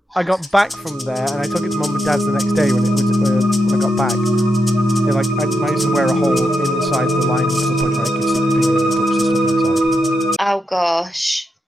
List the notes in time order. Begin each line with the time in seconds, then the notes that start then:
0.42 B2 G#3 E4 G#4 D#6, shaker
0.59 shaker
0.71 shaker
0.87 shaker
1.00 shaker
1.16 shaker
1.27 shaker
1.44 shaker
1.56 shaker
1.71 shaker
1.84 shaker
1.99 shaker
2.02 shaker
2.06 shaker
2.09 shaker
2.12 shaker
2.16 shaker
2.20 shaker
2.24 shaker
2.40 shaker
2.56 shaker
2.59 shaker
2.63 shaker
2.66 shaker
2.69 F#4, shaker
2.77 shaker
2.81 shaker
2.85 shaker
2.97 shaker
3.13 shaker
3.25 shaker
3.41 shaker
3.53 shaker
3.69 shaker
3.81 shaker
3.98 shaker
4.10 shaker
4.26 shaker
4.38 shaker
4.55 shaker
4.67 shaker
4.89 shaker
4.95 C#3 F#3 A4, shaker
5.11 shaker
5.24 shaker
5.40 shaker
5.52 shaker
5.67 shaker
5.80 shaker
5.95 shaker
6.08 shaker
6.24 shaker
6.37 shaker
6.53 shaker
6.65 shaker
6.81 shaker
6.93 shaker
7.09 shaker
7.20 G#3 B4, shaker
7.37 shaker
7.50 shaker
7.52 shaker
7.55 shaker
7.57 shaker
7.59 shaker
7.63 shaker
7.66 shaker
7.78 shaker
7.94 shaker
8.06 shaker
8.22 shaker
8.35 shaker
8.50 shaker
8.63 shaker
8.79 shaker
8.91 shaker
9.07 shaker
9.19 shaker
9.35 shaker
9.48 B2 G#3, shaker
9.65 shaker
9.76 shaker
9.92 shaker
10.05 shaker
10.21 shaker
10.33 shaker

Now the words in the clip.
I got back from there and I took it to mum and dad's the next day when it was uh, when I got back, it, like I managed to wear a hole inside the lining to the point where I could stick your finger in and touch the stuff inside. Oh gosh.